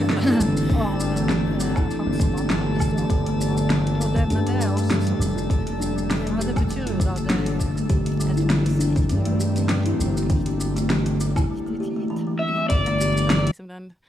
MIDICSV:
0, 0, Header, 1, 7, 480
1, 0, Start_track
1, 0, Tempo, 600000
1, 559, Time_signature, 4, 2, 24, 8
1, 10815, End_track
2, 0, Start_track
2, 0, Title_t, "Electric slide guitar"
2, 0, Program_c, 0, 29
2, 9913, Note_on_c, 0, 76, 107
2, 10148, Note_off_c, 0, 76, 0
2, 10152, Note_on_c, 0, 74, 107
2, 10815, Note_off_c, 0, 74, 0
2, 10815, End_track
3, 0, Start_track
3, 0, Title_t, "Synth texture"
3, 0, Program_c, 1, 99
3, 0, Note_on_c, 1, 69, 81
3, 0, Note_on_c, 1, 81, 84
3, 9199, Note_off_c, 1, 69, 0
3, 9199, Note_off_c, 1, 81, 0
3, 10815, End_track
4, 0, Start_track
4, 0, Title_t, "Ambient pad"
4, 0, Program_c, 2, 92
4, 0, Note_on_c, 2, 52, 83
4, 0, Note_on_c, 2, 60, 90
4, 0, Note_on_c, 2, 62, 84
4, 0, Note_on_c, 2, 67, 76
4, 0, Note_on_c, 2, 69, 92
4, 0, Note_on_c, 2, 74, 78
4, 183, Note_off_c, 2, 69, 0
4, 2472, Note_on_c, 2, 55, 75
4, 2478, Note_off_c, 2, 52, 0
4, 3284, Note_on_c, 2, 69, 76
4, 4021, Note_off_c, 2, 60, 0
4, 4022, Note_off_c, 2, 67, 0
4, 6315, Note_off_c, 2, 55, 0
4, 6321, Note_on_c, 2, 52, 74
4, 6421, Note_on_c, 2, 60, 95
4, 6560, Note_on_c, 2, 67, 92
4, 7788, Note_off_c, 2, 69, 0
4, 9196, Note_off_c, 2, 67, 0
4, 9198, Note_off_c, 2, 60, 0
4, 9200, Note_off_c, 2, 52, 0
4, 9203, Note_off_c, 2, 62, 0
4, 9204, Note_off_c, 2, 74, 0
4, 10160, Note_on_c, 2, 55, 79
4, 10370, Note_on_c, 2, 81, 92
4, 10584, Note_on_c, 2, 62, 74
4, 10815, Note_off_c, 2, 55, 0
4, 10815, Note_off_c, 2, 62, 0
4, 10815, Note_off_c, 2, 81, 0
4, 10815, End_track
5, 0, Start_track
5, 0, Title_t, "Kalimba"
5, 0, Program_c, 3, 108
5, 77, Note_on_c, 3, 55, 95
5, 196, Note_off_c, 3, 55, 0
5, 208, Note_on_c, 3, 64, 65
5, 271, Note_off_c, 3, 64, 0
5, 318, Note_on_c, 3, 55, 73
5, 436, Note_off_c, 3, 55, 0
5, 450, Note_on_c, 3, 58, 66
5, 512, Note_off_c, 3, 58, 0
5, 559, Note_on_c, 3, 62, 96
5, 677, Note_off_c, 3, 62, 0
5, 690, Note_on_c, 3, 55, 71
5, 788, Note_off_c, 3, 55, 0
5, 799, Note_on_c, 3, 55, 98
5, 923, Note_off_c, 3, 55, 0
5, 930, Note_on_c, 3, 57, 101
5, 992, Note_off_c, 3, 57, 0
5, 1040, Note_on_c, 3, 67, 76
5, 1157, Note_off_c, 3, 67, 0
5, 1169, Note_on_c, 3, 50, 67
5, 1273, Note_off_c, 3, 50, 0
5, 1281, Note_on_c, 3, 55, 98
5, 1398, Note_off_c, 3, 55, 0
5, 1413, Note_on_c, 3, 64, 72
5, 1473, Note_off_c, 3, 64, 0
5, 1522, Note_on_c, 3, 55, 76
5, 1638, Note_off_c, 3, 55, 0
5, 1651, Note_on_c, 3, 58, 72
5, 1713, Note_off_c, 3, 58, 0
5, 1761, Note_on_c, 3, 62, 89
5, 1878, Note_off_c, 3, 62, 0
5, 1891, Note_on_c, 3, 55, 67
5, 1988, Note_off_c, 3, 55, 0
5, 2001, Note_on_c, 3, 55, 96
5, 2124, Note_off_c, 3, 55, 0
5, 2131, Note_on_c, 3, 57, 91
5, 2193, Note_off_c, 3, 57, 0
5, 2240, Note_on_c, 3, 67, 69
5, 2358, Note_off_c, 3, 67, 0
5, 2371, Note_on_c, 3, 50, 69
5, 2474, Note_off_c, 3, 50, 0
5, 2481, Note_on_c, 3, 55, 95
5, 2604, Note_off_c, 3, 55, 0
5, 2612, Note_on_c, 3, 57, 96
5, 2673, Note_off_c, 3, 57, 0
5, 2721, Note_on_c, 3, 67, 71
5, 2838, Note_off_c, 3, 67, 0
5, 2852, Note_on_c, 3, 50, 75
5, 2955, Note_off_c, 3, 50, 0
5, 2961, Note_on_c, 3, 55, 93
5, 3078, Note_off_c, 3, 55, 0
5, 3090, Note_on_c, 3, 65, 68
5, 3152, Note_off_c, 3, 65, 0
5, 3200, Note_on_c, 3, 55, 72
5, 3317, Note_off_c, 3, 55, 0
5, 3330, Note_on_c, 3, 58, 70
5, 3392, Note_off_c, 3, 58, 0
5, 3443, Note_on_c, 3, 62, 98
5, 3559, Note_off_c, 3, 62, 0
5, 3572, Note_on_c, 3, 55, 75
5, 3669, Note_off_c, 3, 55, 0
5, 3681, Note_on_c, 3, 55, 86
5, 3804, Note_off_c, 3, 55, 0
5, 3812, Note_on_c, 3, 57, 91
5, 3873, Note_off_c, 3, 57, 0
5, 3922, Note_on_c, 3, 67, 84
5, 4038, Note_off_c, 3, 67, 0
5, 4052, Note_on_c, 3, 50, 65
5, 4154, Note_off_c, 3, 50, 0
5, 4160, Note_on_c, 3, 55, 93
5, 4277, Note_off_c, 3, 55, 0
5, 4287, Note_on_c, 3, 65, 71
5, 4351, Note_off_c, 3, 65, 0
5, 4399, Note_on_c, 3, 55, 75
5, 4517, Note_off_c, 3, 55, 0
5, 4529, Note_on_c, 3, 58, 70
5, 4591, Note_off_c, 3, 58, 0
5, 4639, Note_on_c, 3, 62, 94
5, 4757, Note_off_c, 3, 62, 0
5, 4769, Note_on_c, 3, 55, 75
5, 4867, Note_off_c, 3, 55, 0
5, 4876, Note_on_c, 3, 55, 88
5, 5002, Note_off_c, 3, 55, 0
5, 5008, Note_on_c, 3, 57, 95
5, 5071, Note_off_c, 3, 57, 0
5, 5116, Note_on_c, 3, 67, 72
5, 5235, Note_off_c, 3, 67, 0
5, 5250, Note_on_c, 3, 50, 72
5, 5354, Note_off_c, 3, 50, 0
5, 5359, Note_on_c, 3, 55, 94
5, 5477, Note_off_c, 3, 55, 0
5, 5488, Note_on_c, 3, 65, 75
5, 5551, Note_off_c, 3, 65, 0
5, 5597, Note_on_c, 3, 55, 71
5, 5716, Note_off_c, 3, 55, 0
5, 5729, Note_on_c, 3, 58, 76
5, 5792, Note_off_c, 3, 58, 0
5, 5837, Note_on_c, 3, 62, 100
5, 5956, Note_off_c, 3, 62, 0
5, 5969, Note_on_c, 3, 55, 71
5, 6064, Note_off_c, 3, 55, 0
5, 6074, Note_on_c, 3, 55, 93
5, 6201, Note_off_c, 3, 55, 0
5, 6206, Note_on_c, 3, 57, 89
5, 6270, Note_off_c, 3, 57, 0
5, 6314, Note_on_c, 3, 67, 78
5, 6434, Note_off_c, 3, 67, 0
5, 6447, Note_on_c, 3, 50, 75
5, 6552, Note_off_c, 3, 50, 0
5, 6557, Note_on_c, 3, 55, 95
5, 6676, Note_off_c, 3, 55, 0
5, 6689, Note_on_c, 3, 64, 75
5, 6751, Note_off_c, 3, 64, 0
5, 6794, Note_on_c, 3, 55, 77
5, 6914, Note_off_c, 3, 55, 0
5, 6924, Note_on_c, 3, 58, 70
5, 6989, Note_off_c, 3, 58, 0
5, 7032, Note_on_c, 3, 62, 100
5, 7153, Note_off_c, 3, 62, 0
5, 7164, Note_on_c, 3, 55, 74
5, 7265, Note_off_c, 3, 55, 0
5, 7273, Note_on_c, 3, 55, 97
5, 7401, Note_off_c, 3, 55, 0
5, 7406, Note_on_c, 3, 57, 104
5, 7470, Note_off_c, 3, 57, 0
5, 7516, Note_on_c, 3, 67, 67
5, 7635, Note_off_c, 3, 67, 0
5, 7649, Note_on_c, 3, 50, 74
5, 7753, Note_off_c, 3, 50, 0
5, 7758, Note_on_c, 3, 55, 102
5, 7876, Note_off_c, 3, 55, 0
5, 7888, Note_on_c, 3, 64, 75
5, 7951, Note_off_c, 3, 64, 0
5, 8000, Note_on_c, 3, 55, 76
5, 8118, Note_off_c, 3, 55, 0
5, 8130, Note_on_c, 3, 58, 71
5, 8192, Note_off_c, 3, 58, 0
5, 8238, Note_on_c, 3, 62, 99
5, 8356, Note_off_c, 3, 62, 0
5, 8372, Note_on_c, 3, 55, 77
5, 8469, Note_off_c, 3, 55, 0
5, 8477, Note_on_c, 3, 55, 99
5, 8602, Note_off_c, 3, 55, 0
5, 8608, Note_on_c, 3, 57, 103
5, 8671, Note_off_c, 3, 57, 0
5, 8719, Note_on_c, 3, 67, 74
5, 8837, Note_off_c, 3, 67, 0
5, 8851, Note_on_c, 3, 50, 72
5, 8954, Note_off_c, 3, 50, 0
5, 8962, Note_on_c, 3, 55, 103
5, 9078, Note_off_c, 3, 55, 0
5, 9091, Note_on_c, 3, 64, 75
5, 9153, Note_off_c, 3, 64, 0
5, 9200, Note_on_c, 3, 55, 83
5, 9318, Note_off_c, 3, 55, 0
5, 9332, Note_on_c, 3, 58, 74
5, 9393, Note_off_c, 3, 58, 0
5, 9442, Note_on_c, 3, 67, 70
5, 9565, Note_off_c, 3, 67, 0
5, 9570, Note_on_c, 3, 57, 73
5, 9668, Note_off_c, 3, 57, 0
5, 9681, Note_on_c, 3, 52, 88
5, 9798, Note_off_c, 3, 52, 0
5, 9814, Note_on_c, 3, 55, 74
5, 9916, Note_off_c, 3, 55, 0
5, 9921, Note_on_c, 3, 60, 73
5, 10044, Note_off_c, 3, 60, 0
5, 10053, Note_on_c, 3, 55, 73
5, 10150, Note_off_c, 3, 55, 0
5, 10163, Note_on_c, 3, 55, 95
5, 10285, Note_off_c, 3, 55, 0
5, 10294, Note_on_c, 3, 57, 90
5, 10354, Note_off_c, 3, 57, 0
5, 10404, Note_on_c, 3, 67, 73
5, 10519, Note_off_c, 3, 67, 0
5, 10533, Note_on_c, 3, 50, 76
5, 10635, Note_off_c, 3, 50, 0
5, 10644, Note_on_c, 3, 55, 94
5, 10759, Note_off_c, 3, 55, 0
5, 10776, Note_on_c, 3, 65, 67
5, 10815, Note_off_c, 3, 65, 0
5, 10815, End_track
6, 0, Start_track
6, 0, Title_t, "Analog synth bass"
6, 0, Program_c, 4, 38
6, 0, Note_on_c, 4, 43, 88
6, 266, Note_off_c, 4, 43, 0
6, 315, Note_on_c, 4, 31, 98
6, 1464, Note_off_c, 4, 31, 0
6, 1648, Note_on_c, 4, 31, 86
6, 2425, Note_off_c, 4, 31, 0
6, 2478, Note_on_c, 4, 31, 91
6, 3435, Note_on_c, 4, 43, 86
6, 3447, Note_off_c, 4, 31, 0
6, 4104, Note_off_c, 4, 43, 0
6, 4156, Note_on_c, 4, 29, 99
6, 5490, Note_on_c, 4, 31, 84
6, 5502, Note_off_c, 4, 29, 0
6, 6266, Note_off_c, 4, 31, 0
6, 6317, Note_on_c, 4, 31, 102
6, 7278, Note_on_c, 4, 43, 92
6, 7290, Note_off_c, 4, 31, 0
6, 7946, Note_off_c, 4, 43, 0
6, 7996, Note_on_c, 4, 31, 107
6, 9144, Note_off_c, 4, 31, 0
6, 10159, Note_on_c, 4, 31, 97
6, 10815, Note_off_c, 4, 31, 0
6, 10815, End_track
7, 0, Start_track
7, 0, Title_t, "Drums"
7, 77, Note_on_c, 9, 38, 94
7, 85, Note_on_c, 9, 82, 35
7, 157, Note_off_c, 9, 38, 0
7, 165, Note_off_c, 9, 82, 0
7, 325, Note_on_c, 9, 82, 80
7, 405, Note_off_c, 9, 82, 0
7, 455, Note_on_c, 9, 82, 41
7, 535, Note_off_c, 9, 82, 0
7, 556, Note_on_c, 9, 36, 114
7, 563, Note_on_c, 9, 82, 32
7, 636, Note_off_c, 9, 36, 0
7, 643, Note_off_c, 9, 82, 0
7, 801, Note_on_c, 9, 82, 81
7, 881, Note_off_c, 9, 82, 0
7, 932, Note_on_c, 9, 82, 46
7, 1012, Note_off_c, 9, 82, 0
7, 1034, Note_on_c, 9, 38, 90
7, 1042, Note_on_c, 9, 82, 33
7, 1114, Note_off_c, 9, 38, 0
7, 1122, Note_off_c, 9, 82, 0
7, 1281, Note_on_c, 9, 82, 72
7, 1361, Note_off_c, 9, 82, 0
7, 1407, Note_on_c, 9, 77, 55
7, 1408, Note_on_c, 9, 36, 107
7, 1415, Note_on_c, 9, 82, 41
7, 1487, Note_off_c, 9, 77, 0
7, 1488, Note_off_c, 9, 36, 0
7, 1495, Note_off_c, 9, 82, 0
7, 1526, Note_on_c, 9, 82, 32
7, 1606, Note_off_c, 9, 82, 0
7, 1757, Note_on_c, 9, 36, 105
7, 1766, Note_on_c, 9, 82, 73
7, 1837, Note_off_c, 9, 36, 0
7, 1846, Note_off_c, 9, 82, 0
7, 1898, Note_on_c, 9, 82, 43
7, 1978, Note_off_c, 9, 82, 0
7, 1999, Note_on_c, 9, 38, 92
7, 2007, Note_on_c, 9, 82, 32
7, 2079, Note_off_c, 9, 38, 0
7, 2087, Note_off_c, 9, 82, 0
7, 2237, Note_on_c, 9, 36, 59
7, 2242, Note_on_c, 9, 77, 54
7, 2250, Note_on_c, 9, 82, 79
7, 2317, Note_off_c, 9, 36, 0
7, 2322, Note_off_c, 9, 77, 0
7, 2330, Note_off_c, 9, 82, 0
7, 2380, Note_on_c, 9, 82, 40
7, 2460, Note_off_c, 9, 82, 0
7, 2477, Note_on_c, 9, 36, 105
7, 2482, Note_on_c, 9, 42, 55
7, 2490, Note_on_c, 9, 82, 30
7, 2557, Note_off_c, 9, 36, 0
7, 2562, Note_off_c, 9, 42, 0
7, 2570, Note_off_c, 9, 82, 0
7, 2611, Note_on_c, 9, 42, 40
7, 2691, Note_off_c, 9, 42, 0
7, 2728, Note_on_c, 9, 82, 77
7, 2808, Note_off_c, 9, 82, 0
7, 2858, Note_on_c, 9, 82, 44
7, 2938, Note_off_c, 9, 82, 0
7, 2962, Note_on_c, 9, 38, 88
7, 2962, Note_on_c, 9, 42, 62
7, 2970, Note_on_c, 9, 82, 31
7, 3042, Note_off_c, 9, 38, 0
7, 3042, Note_off_c, 9, 42, 0
7, 3050, Note_off_c, 9, 82, 0
7, 3095, Note_on_c, 9, 42, 39
7, 3175, Note_off_c, 9, 42, 0
7, 3209, Note_on_c, 9, 82, 69
7, 3289, Note_off_c, 9, 82, 0
7, 3329, Note_on_c, 9, 36, 104
7, 3332, Note_on_c, 9, 42, 26
7, 3340, Note_on_c, 9, 82, 41
7, 3409, Note_off_c, 9, 36, 0
7, 3412, Note_off_c, 9, 42, 0
7, 3420, Note_off_c, 9, 82, 0
7, 3442, Note_on_c, 9, 42, 61
7, 3450, Note_on_c, 9, 82, 34
7, 3522, Note_off_c, 9, 42, 0
7, 3530, Note_off_c, 9, 82, 0
7, 3573, Note_on_c, 9, 42, 37
7, 3653, Note_off_c, 9, 42, 0
7, 3688, Note_on_c, 9, 82, 73
7, 3768, Note_off_c, 9, 82, 0
7, 3816, Note_on_c, 9, 42, 28
7, 3824, Note_on_c, 9, 82, 43
7, 3896, Note_off_c, 9, 42, 0
7, 3904, Note_off_c, 9, 82, 0
7, 3924, Note_on_c, 9, 38, 88
7, 3924, Note_on_c, 9, 42, 62
7, 3932, Note_on_c, 9, 82, 31
7, 4004, Note_off_c, 9, 38, 0
7, 4004, Note_off_c, 9, 42, 0
7, 4012, Note_off_c, 9, 82, 0
7, 4054, Note_on_c, 9, 42, 42
7, 4134, Note_off_c, 9, 42, 0
7, 4173, Note_on_c, 9, 82, 72
7, 4253, Note_off_c, 9, 82, 0
7, 4304, Note_on_c, 9, 82, 41
7, 4384, Note_off_c, 9, 82, 0
7, 4399, Note_on_c, 9, 36, 106
7, 4406, Note_on_c, 9, 42, 59
7, 4414, Note_on_c, 9, 82, 31
7, 4479, Note_off_c, 9, 36, 0
7, 4486, Note_off_c, 9, 42, 0
7, 4494, Note_off_c, 9, 82, 0
7, 4534, Note_on_c, 9, 42, 44
7, 4614, Note_off_c, 9, 42, 0
7, 4655, Note_on_c, 9, 82, 73
7, 4735, Note_off_c, 9, 82, 0
7, 4784, Note_on_c, 9, 82, 41
7, 4864, Note_off_c, 9, 82, 0
7, 4885, Note_on_c, 9, 38, 85
7, 4885, Note_on_c, 9, 42, 63
7, 4893, Note_on_c, 9, 82, 28
7, 4965, Note_off_c, 9, 38, 0
7, 4965, Note_off_c, 9, 42, 0
7, 4973, Note_off_c, 9, 82, 0
7, 5014, Note_on_c, 9, 42, 40
7, 5094, Note_off_c, 9, 42, 0
7, 5130, Note_on_c, 9, 82, 69
7, 5210, Note_off_c, 9, 82, 0
7, 5250, Note_on_c, 9, 36, 97
7, 5253, Note_on_c, 9, 42, 29
7, 5253, Note_on_c, 9, 77, 58
7, 5261, Note_on_c, 9, 82, 38
7, 5330, Note_off_c, 9, 36, 0
7, 5333, Note_off_c, 9, 42, 0
7, 5333, Note_off_c, 9, 77, 0
7, 5341, Note_off_c, 9, 82, 0
7, 5364, Note_on_c, 9, 42, 66
7, 5372, Note_on_c, 9, 82, 34
7, 5444, Note_off_c, 9, 42, 0
7, 5452, Note_off_c, 9, 82, 0
7, 5494, Note_on_c, 9, 42, 41
7, 5574, Note_off_c, 9, 42, 0
7, 5598, Note_on_c, 9, 36, 92
7, 5607, Note_on_c, 9, 82, 70
7, 5678, Note_off_c, 9, 36, 0
7, 5687, Note_off_c, 9, 82, 0
7, 5728, Note_on_c, 9, 42, 29
7, 5736, Note_on_c, 9, 82, 42
7, 5808, Note_off_c, 9, 42, 0
7, 5816, Note_off_c, 9, 82, 0
7, 5838, Note_on_c, 9, 38, 91
7, 5838, Note_on_c, 9, 42, 65
7, 5846, Note_on_c, 9, 82, 31
7, 5918, Note_off_c, 9, 38, 0
7, 5918, Note_off_c, 9, 42, 0
7, 5926, Note_off_c, 9, 82, 0
7, 5971, Note_on_c, 9, 42, 43
7, 6051, Note_off_c, 9, 42, 0
7, 6078, Note_on_c, 9, 36, 56
7, 6084, Note_on_c, 9, 82, 78
7, 6158, Note_off_c, 9, 36, 0
7, 6164, Note_off_c, 9, 82, 0
7, 6219, Note_on_c, 9, 82, 42
7, 6299, Note_off_c, 9, 82, 0
7, 6316, Note_on_c, 9, 42, 64
7, 6317, Note_on_c, 9, 36, 111
7, 6324, Note_on_c, 9, 82, 31
7, 6396, Note_off_c, 9, 42, 0
7, 6397, Note_off_c, 9, 36, 0
7, 6404, Note_off_c, 9, 82, 0
7, 6449, Note_on_c, 9, 42, 44
7, 6529, Note_off_c, 9, 42, 0
7, 6565, Note_on_c, 9, 82, 70
7, 6645, Note_off_c, 9, 82, 0
7, 6697, Note_on_c, 9, 82, 42
7, 6777, Note_off_c, 9, 82, 0
7, 6799, Note_on_c, 9, 38, 92
7, 6799, Note_on_c, 9, 42, 66
7, 6807, Note_on_c, 9, 82, 30
7, 6879, Note_off_c, 9, 38, 0
7, 6879, Note_off_c, 9, 42, 0
7, 6887, Note_off_c, 9, 82, 0
7, 6928, Note_on_c, 9, 42, 45
7, 7008, Note_off_c, 9, 42, 0
7, 7045, Note_on_c, 9, 82, 71
7, 7125, Note_off_c, 9, 82, 0
7, 7168, Note_on_c, 9, 36, 98
7, 7168, Note_on_c, 9, 42, 30
7, 7176, Note_on_c, 9, 82, 41
7, 7248, Note_off_c, 9, 36, 0
7, 7248, Note_off_c, 9, 42, 0
7, 7256, Note_off_c, 9, 82, 0
7, 7275, Note_on_c, 9, 42, 67
7, 7283, Note_on_c, 9, 82, 32
7, 7355, Note_off_c, 9, 42, 0
7, 7363, Note_off_c, 9, 82, 0
7, 7403, Note_on_c, 9, 42, 43
7, 7483, Note_off_c, 9, 42, 0
7, 7522, Note_on_c, 9, 82, 69
7, 7602, Note_off_c, 9, 82, 0
7, 7647, Note_on_c, 9, 42, 33
7, 7655, Note_on_c, 9, 82, 40
7, 7727, Note_off_c, 9, 42, 0
7, 7735, Note_off_c, 9, 82, 0
7, 7753, Note_on_c, 9, 38, 88
7, 7753, Note_on_c, 9, 42, 66
7, 7761, Note_on_c, 9, 82, 30
7, 7833, Note_off_c, 9, 38, 0
7, 7833, Note_off_c, 9, 42, 0
7, 7841, Note_off_c, 9, 82, 0
7, 7885, Note_on_c, 9, 42, 44
7, 7965, Note_off_c, 9, 42, 0
7, 8005, Note_on_c, 9, 82, 71
7, 8085, Note_off_c, 9, 82, 0
7, 8138, Note_on_c, 9, 82, 40
7, 8218, Note_off_c, 9, 82, 0
7, 8238, Note_on_c, 9, 36, 105
7, 8238, Note_on_c, 9, 42, 70
7, 8246, Note_on_c, 9, 82, 30
7, 8318, Note_off_c, 9, 36, 0
7, 8318, Note_off_c, 9, 42, 0
7, 8326, Note_off_c, 9, 82, 0
7, 8368, Note_on_c, 9, 42, 45
7, 8448, Note_off_c, 9, 42, 0
7, 8485, Note_on_c, 9, 82, 73
7, 8565, Note_off_c, 9, 82, 0
7, 8612, Note_on_c, 9, 42, 33
7, 8620, Note_on_c, 9, 82, 41
7, 8692, Note_off_c, 9, 42, 0
7, 8700, Note_off_c, 9, 82, 0
7, 8720, Note_on_c, 9, 38, 93
7, 8720, Note_on_c, 9, 42, 63
7, 8728, Note_on_c, 9, 82, 30
7, 8800, Note_off_c, 9, 38, 0
7, 8800, Note_off_c, 9, 42, 0
7, 8808, Note_off_c, 9, 82, 0
7, 8848, Note_on_c, 9, 42, 43
7, 8928, Note_off_c, 9, 42, 0
7, 8964, Note_on_c, 9, 82, 72
7, 9044, Note_off_c, 9, 82, 0
7, 9089, Note_on_c, 9, 36, 97
7, 9090, Note_on_c, 9, 42, 30
7, 9090, Note_on_c, 9, 77, 61
7, 9098, Note_on_c, 9, 82, 39
7, 9169, Note_off_c, 9, 36, 0
7, 9170, Note_off_c, 9, 42, 0
7, 9170, Note_off_c, 9, 77, 0
7, 9178, Note_off_c, 9, 82, 0
7, 10159, Note_on_c, 9, 36, 112
7, 10159, Note_on_c, 9, 42, 68
7, 10167, Note_on_c, 9, 82, 31
7, 10239, Note_off_c, 9, 36, 0
7, 10239, Note_off_c, 9, 42, 0
7, 10247, Note_off_c, 9, 82, 0
7, 10290, Note_on_c, 9, 42, 48
7, 10370, Note_off_c, 9, 42, 0
7, 10406, Note_on_c, 9, 82, 83
7, 10486, Note_off_c, 9, 82, 0
7, 10539, Note_on_c, 9, 82, 45
7, 10619, Note_off_c, 9, 82, 0
7, 10641, Note_on_c, 9, 38, 103
7, 10641, Note_on_c, 9, 42, 69
7, 10649, Note_on_c, 9, 82, 32
7, 10721, Note_off_c, 9, 38, 0
7, 10721, Note_off_c, 9, 42, 0
7, 10729, Note_off_c, 9, 82, 0
7, 10774, Note_on_c, 9, 42, 43
7, 10815, Note_off_c, 9, 42, 0
7, 10815, End_track
0, 0, End_of_file